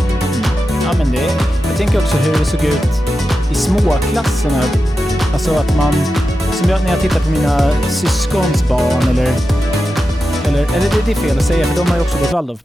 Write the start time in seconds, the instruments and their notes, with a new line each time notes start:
Already playing: analog synth bass F#2, string section C#3 D3 F#3 A3 F#4, supersaw synth A3 D4 F#4 C#5, analog synth lead B4, impact
0.09 synth pluck F#4 F#5, closed hi-hat, shaker
0.21 analog synth bass F#2, supersaw synth A3 D4 F#4 C#5, synth pluck A4 A5, open hi-hat
0.33 closed hi-hat, shaker
0.45 analog synth bass D2, supersaw synth A3 D4 F#4 C#5, analog synth lead B4, synth pluck C#5 C#6, kick, clap, closed hi-hat, shaker
0.57 synth pluck D5 D6, shaker
0.69 analog synth bass D2, supersaw synth A3 D4 F#4 C#5, open hi-hat
0.81 supersaw synth A3 D4 F#4 C#5, synth pluck F#4 F#5, closed hi-hat, shaker
0.92 analog synth bass E2, string section E3 G#3 B3 E4, supersaw synth G#3 E4 B4, synth pluck E4 E5, kick, closed hi-hat, shaker
1.05 shaker
1.16 analog synth bass E2, supersaw synth G#3 D4 E4 B4, synth pluck G#4 G#5, analog synth lead C#5, open hi-hat
1.28 analog synth bass E2, synth pluck B4 B5, closed hi-hat, shaker
1.40 analog synth bass E2, supersaw synth G#3 D4 E4 B4, synth pluck D5 D6, kick, clap, closed hi-hat, shaker
1.53 shaker
1.64 analog synth bass E2, supersaw synth G#3 D4 E4 B4, analog synth lead D5, open hi-hat
1.76 supersaw synth G#3 D4 E4 D5, kick, closed hi-hat, shaker
1.87 analog synth bass G#2, supersaw synth G#3 D4 E4 B4, kick, closed hi-hat, shaker
2.00 synth pluck E4 E5, closed hi-hat, shaker
2.11 analog synth bass G#2, supersaw synth G#3 D4 E4 B4, synth pluck G#4 G#5, open hi-hat
2.23 closed hi-hat, shaker
2.35 analog synth bass E2, supersaw synth G#3 D4 E4 B4, synth pluck B4 B5, kick, clap, closed hi-hat, shaker
2.47 synth pluck D5 D6, kick, shaker
2.59 analog synth bass E2, supersaw synth G#3 D4 E4 B4, open hi-hat
2.71 supersaw synth G#3 D4 E4 B4, synth pluck E4 E5, closed hi-hat, shaker
2.83 analog synth bass B1, string section D3 F#3 A3 F#4, supersaw synth A3 D4 F#4 B4, synth pluck F#4 F#5, analog synth lead B4, kick, closed hi-hat, shaker
2.95 shaker
3.07 analog synth bass B1, supersaw synth A3 D4 F#4 B4, synth pluck A4 A5, open hi-hat
3.19 analog synth bass F#1, synth pluck B4 B5, closed hi-hat, shaker
3.30 analog synth bass B1, supersaw synth A3 D4 F#4 B4, synth pluck D5 D6, kick, clap, closed hi-hat, shaker
3.43 shaker
3.54 analog synth bass B1, supersaw synth A3 D4 F#4 B4, analog synth lead G#4, open hi-hat
3.66 supersaw synth A3 D4 F#4 D5, kick, closed hi-hat, shaker
3.78 analog synth bass D2, supersaw synth A3 D4 F#4 B4, kick, closed hi-hat, shaker
3.90 synth pluck F#4 F#5, closed hi-hat, shaker
4.02 analog synth bass D2, supersaw synth A3 D4 F#4 B4, synth pluck A4 A5, open hi-hat
4.14 closed hi-hat, shaker
4.26 analog synth bass B1, supersaw synth A3 D4 F#4 B4, analog synth lead G#4, synth pluck B4 B5, kick, clap, closed hi-hat, shaker
4.38 synth pluck D5 D6, shaker
4.50 analog synth bass B1, supersaw synth A3 D4 F#4 B4, open hi-hat
4.62 supersaw synth A3 D4 F#4 B4, synth pluck F#4 F#5, closed hi-hat, shaker
4.72 analog synth bass F#1, string section C#3 E3, supersaw synth A3 E4 F#4 C#5, synth pluck E4 E5, kick, closed hi-hat, shaker
4.86 shaker
4.97 analog synth bass F#1, supersaw synth A3 E4 F#4 C#5, synth pluck F#4 F#5, analog synth lead F#4, open hi-hat
5.09 analog synth bass F#1, synth pluck A4 A5, closed hi-hat, shaker
5.21 analog synth bass F#1, supersaw synth A3 E4 F#4 C#5, synth pluck C#5 C#6, kick, clap, closed hi-hat, shaker
5.33 shaker
5.45 analog synth bass F#1, supersaw synth A3 E4 F#4 C#5, analog synth lead E4, open hi-hat
5.57 supersaw synth A3 E4 F#4 F#5, kick, closed hi-hat, shaker
5.68 analog synth bass F#2, supersaw synth A3 E4 F#4 C#5, kick, closed hi-hat, shaker
5.81 synth pluck E4 E5, closed hi-hat, shaker
5.92 analog synth bass F#2, supersaw synth A3 E4 F#4 C#5, synth pluck E4 E5, open hi-hat
6.04 closed hi-hat, shaker
6.16 analog synth bass F#1, supersaw synth A3 E4 F#4 C#5, synth pluck E5 E6, kick, clap, closed hi-hat, shaker
6.28 synth pluck C#5 C#6, kick, shaker
6.40 analog synth bass F#1, supersaw synth A3 E4 F#4 C#5, synth pluck E4 E5, open hi-hat
6.52 supersaw synth A3 E4 F#4 C#5, synth pluck E5 E6, closed hi-hat, shaker
6.64 analog synth bass D2, string section D3 A3, supersaw synth A3 D4 F#4 C#5, synth pluck F#4 F#5, analog synth lead D5, kick, closed hi-hat, ride, shaker
6.76 shaker
6.87 analog synth bass D2, supersaw synth A3 D4 F#4 C#5, synth pluck A4 A5, open hi-hat
7.00 analog synth bass D1, synth pluck C#5 C#6, closed hi-hat, shaker
7.11 analog synth bass D2, supersaw synth A3 D4 F#4 C#5, synth pluck D5 D6, kick, clap, closed hi-hat, ride, shaker
7.23 shaker
7.35 analog synth bass D2, supersaw synth A3 D4 F#4 C#5, analog synth lead B4, open hi-hat
7.47 supersaw synth A3 D4 F#4 E5, kick, closed hi-hat, shaker
7.59 analog synth bass F#2, supersaw synth A3 D4 F#4 C#5, kick, closed hi-hat, ride, shaker
7.71 synth pluck F#4 F#5, closed hi-hat, shaker
7.83 analog synth bass F#2, supersaw synth A3 D4 F#4 C#5, synth pluck A4 A5, open hi-hat
7.95 closed hi-hat, shaker
8.06 analog synth bass D2, supersaw synth A3 D4 F#4 C#5, analog synth lead B4, synth pluck C#5 C#6, kick, clap, closed hi-hat, ride, shaker
8.19 synth pluck D5 D6, shaker
8.30 analog synth bass D2, supersaw synth A3 D4 F#4 C#5, open hi-hat
8.43 supersaw synth A3 D4 F#4 C#5, synth pluck F#4 F#5, closed hi-hat, shaker
8.54 analog synth bass E2, string section E3 G#3 B3 E4, supersaw synth G#3 D4 E4 B4, synth pluck E4 E5, kick, closed hi-hat, ride, shaker
8.66 shaker
8.78 analog synth bass E2, supersaw synth G#3 D4 E4 B4, synth pluck G#4 G#5, analog synth lead C#5, open hi-hat
8.90 analog synth bass E2, synth pluck B4 B5, closed hi-hat, shaker
9.01 analog synth bass E2, supersaw synth G#3 D4 E4 B4, synth pluck D5 D6, kick, clap, closed hi-hat, ride, shaker
9.15 shaker
9.26 analog synth bass E2, supersaw synth G#3 D4 E4 B4, analog synth lead D5, open hi-hat
9.37 supersaw synth G#3 D4 E4 D5, kick, closed hi-hat, shaker
9.49 analog synth bass G#2, supersaw synth G#3 D4 E4 B4, kick, closed hi-hat, ride, shaker
9.62 synth pluck E4 E5, closed hi-hat, shaker
9.73 analog synth bass G#2, supersaw synth G#3 D4 E4 B4, synth pluck G#4 G#5, open hi-hat
9.85 closed hi-hat, shaker
9.97 analog synth bass E2, supersaw synth G#3 D4 E4 B4, synth pluck B4 B5, kick, clap, closed hi-hat, ride, shaker
10.09 synth pluck D5 D6, kick, shaker
10.21 analog synth bass E2, supersaw synth G#3 D4 E4 B4, open hi-hat
10.33 supersaw synth G#3 D4 E4 B4, synth pluck E4 E5, closed hi-hat, shaker
10.45 analog synth bass B1, string section F#3 A3 F#4, supersaw synth A3 F#4 B4, synth pluck F#4 F#5, analog synth lead D5, kick, closed hi-hat, ride, shaker
10.56 shaker
10.68 analog synth bass B1, supersaw synth A3 D4 F#4 B4, synth pluck A4 A5, open hi-hat
10.81 analog synth bass F#1, synth pluck B4 B5, closed hi-hat, shaker
10.92 analog synth bass B1, supersaw synth A3 D4 F#4 B4, synth pluck D5 D6, kick, clap, closed hi-hat, ride, shaker
11.05 shaker
11.16 analog synth bass B1, supersaw synth A3 D4 F#4 B4, analog synth lead B4, open hi-hat
11.28 supersaw synth A3 D4 F#4 D5, kick, closed hi-hat, shaker
11.40 analog synth bass D2, supersaw synth A3 D4 F#4 B4, kick, closed hi-hat, ride, shaker
11.52 synth pluck F#4 F#5, closed hi-hat, shaker
11.64 analog synth bass D2, supersaw synth A3 D4 F#4 B4, synth pluck A4 A5, open hi-hat
11.76 closed hi-hat, shaker
11.87 analog synth bass B1, supersaw synth A3 D4 F#4 B4, synth pluck B4 B5, analog synth lead C#5, kick, clap, closed hi-hat, ride, shaker
11.99 synth pluck D5 D6, shaker
12.11 analog synth bass B1, supersaw synth A3 D4 F#4 B4, open hi-hat
12.23 supersaw synth A3 D4 F#4 B4, synth pluck F#4 F#5, closed hi-hat, shaker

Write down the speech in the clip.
Mm. Ja, men det, jag tänker också hur det såg ut i småklasserna. Alltså att man, som jag, när jag tittar på mina syskons barn eller, eller, eller det, det är fel att säga för de har ju också gått Waldorf,